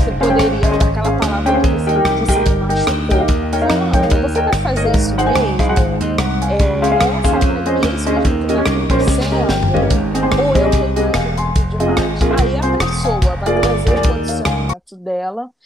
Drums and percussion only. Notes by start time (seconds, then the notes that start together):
0.23 cross-stick, closed hi-hat
0.39 cross-stick, closed hi-hat
0.63 kick, closed hi-hat
0.73 cross-stick
0.80 kick, closed hi-hat
1.05 closed hi-hat
1.22 cross-stick, closed hi-hat
1.46 closed hi-hat
1.64 kick, closed hi-hat
1.89 closed hi-hat
2.05 cross-stick, closed hi-hat
2.29 kick, closed hi-hat
2.46 kick, closed hi-hat
2.70 closed hi-hat
2.87 cross-stick, closed hi-hat
3.10 kick, closed hi-hat
3.28 kick, closed hi-hat
3.53 closed hi-hat
3.70 cross-stick, closed hi-hat
3.93 kick, closed hi-hat
4.03 cross-stick
4.10 kick, closed hi-hat
4.35 closed hi-hat
4.53 cross-stick, closed hi-hat
4.76 closed hi-hat
4.94 kick, closed hi-hat
5.18 cross-stick, closed hi-hat
5.35 cross-stick, closed hi-hat
5.59 kick, closed hi-hat
5.76 kick, closed hi-hat
6.01 closed hi-hat
6.18 cross-stick, closed hi-hat
6.42 closed hi-hat
6.59 kick, closed hi-hat
6.83 cross-stick, closed hi-hat
7.00 cross-stick, closed hi-hat
7.25 kick, closed hi-hat
7.41 kick, closed hi-hat
7.66 closed hi-hat
7.83 cross-stick, closed hi-hat
8.07 closed hi-hat
8.25 kick, closed hi-hat
8.49 cross-stick, closed hi-hat
8.65 cross-stick, closed hi-hat
8.90 kick, closed hi-hat
8.99 cross-stick
9.07 kick, snare
9.21 snare
9.49 snare
9.63 floor tom
9.77 floor tom
9.90 kick, closed hi-hat
10.15 cross-stick, closed hi-hat
10.31 cross-stick, closed hi-hat
10.55 kick, closed hi-hat
10.72 kick, closed hi-hat
10.96 closed hi-hat
11.14 cross-stick, closed hi-hat
11.37 closed hi-hat
11.56 kick, closed hi-hat
11.80 closed hi-hat
11.97 cross-stick, closed hi-hat
12.21 kick, closed hi-hat
12.38 kick, closed hi-hat
12.62 closed hi-hat
12.80 cross-stick, closed hi-hat
13.04 closed hi-hat
13.22 kick, closed hi-hat
13.46 closed hi-hat
13.63 cross-stick, closed hi-hat
13.87 kick, closed hi-hat
13.96 cross-stick
14.03 kick, closed hi-hat
14.28 closed hi-hat
14.45 cross-stick, closed hi-hat
14.69 closed hi-hat